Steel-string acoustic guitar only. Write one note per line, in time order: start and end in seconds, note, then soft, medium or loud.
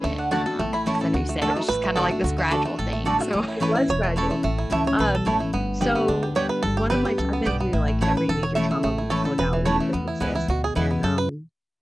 0.04 0.30 D3 medium
0.31 0.45 D3 loud
0.31 0.45 A3 medium
0.31 0.46 D4 medium
0.31 0.44 F#4 loud
0.46 0.59 D4 medium
0.46 0.58 F#4 medium
0.59 1.12 A2 medium
0.86 1.00 E3 medium
0.86 1.00 A3 loud
0.86 1.01 C#4 loud
0.86 1.00 E4 loud
1.01 1.14 C#4 medium
1.01 1.13 E4 medium
1.14 1.40 D3 medium
1.42 1.55 D3 medium
1.42 1.56 A3 medium
1.42 1.56 D4 medium
1.42 1.54 F#4 loud
1.55 1.69 D4 medium
1.55 1.68 F#4 medium
1.70 2.22 A2 medium
1.97 2.10 D3 loud
1.97 2.11 A3 medium
1.97 2.10 D4 medium
1.97 2.09 F#4 loud
2.10 2.24 D4 soft
2.10 2.23 F#4 medium
2.24 2.49 D3 medium
2.51 2.65 D3 medium
2.51 2.65 A3 loud
2.51 2.65 D4 loud
2.51 2.64 F#4 loud
2.65 2.79 D4 medium
2.65 2.78 F#4 medium
2.79 3.31 A2 medium
3.05 3.20 D3 medium
3.05 3.20 A3 medium
3.05 3.20 D4 loud
3.05 3.18 F#4 loud
3.19 3.34 D4 medium
3.19 3.33 F#4 medium
3.33 3.86 A2 medium
3.60 3.75 E3 loud
3.60 3.75 A3 loud
3.60 3.75 C#4 loud
3.60 3.73 E4 loud
3.75 3.89 C#4 medium
3.75 3.88 E4 medium
3.88 4.41 E2 loud
4.16 4.30 E3 medium
4.16 4.30 A3 medium
4.16 4.30 C#4 loud
4.16 4.29 E4 medium
4.30 4.44 C#4 soft
4.30 4.43 E4 medium
4.43 4.96 A2 medium
4.70 4.84 E3 loud
4.70 4.85 A3 loud
4.70 4.85 C#4 loud
4.70 4.83 E4 loud
4.84 4.99 C#4 medium
4.84 4.98 E4 medium
4.99 5.51 E2 medium
5.25 5.40 E3 medium
5.25 5.40 A3 medium
5.25 5.40 C#4 medium
5.25 5.38 E4 loud
5.39 5.54 C#4 soft
5.39 5.53 E4 medium
5.53 6.06 G2 medium
5.81 6.07 D3 loud
5.81 6.07 G3 medium
5.81 6.08 B3 loud
5.81 6.08 G4 loud
6.08 6.34 D3 loud
6.35 6.62 D3 medium
6.35 6.62 G3 medium
6.35 6.62 B3 medium
6.35 6.63 G4 loud
6.63 7.16 G2 medium
6.90 7.05 D3 medium
6.90 7.05 G3 medium
6.90 7.05 B3 loud
6.90 7.04 G4 loud
7.05 7.19 B3 medium
7.05 7.18 G4 medium
7.19 7.45 F#2 medium
7.46 7.72 G2 medium
7.73 8.26 A2 medium
8.01 8.15 E3 loud
8.01 8.15 A3 loud
8.01 8.15 C#4 loud
8.01 8.14 E4 loud
8.15 8.29 C#4 medium
8.15 8.28 E4 medium
8.29 8.81 E2 loud
8.56 8.70 E3 medium
8.56 8.70 A3 medium
8.56 8.70 C#4 medium
8.56 8.68 E4 loud
8.70 8.84 C#4 soft
8.70 8.83 E4 medium
8.83 9.36 A2 medium
9.10 9.24 E3 medium
9.10 9.25 A3 medium
9.10 9.24 C#4 loud
9.10 9.23 E4 loud
9.24 9.38 C#4 medium
9.24 9.37 E4 medium
9.38 9.91 E2 medium
9.66 9.92 E3 medium
9.66 9.92 A3 loud
9.66 9.92 C#4 loud
9.66 9.93 E4 loud
9.94 10.46 E2 medium
10.20 10.34 E3 loud
10.20 10.35 G#3 loud
10.20 10.35 B3 loud
10.20 10.34 E4 loud
10.35 10.49 B3 medium
10.35 10.48 E4 medium
10.48 11.01 B2 medium
10.75 11.02 E3 medium
10.75 11.02 G#3 medium
10.75 11.03 B3 medium
10.75 11.03 E4 loud
11.03 11.29 F#2 medium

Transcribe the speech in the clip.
it? Um, because I know you said you know, it was just kind of like this gradual thing. So it was gradual. Um, so one of my I've been through like every major trauma modality that exists, and um,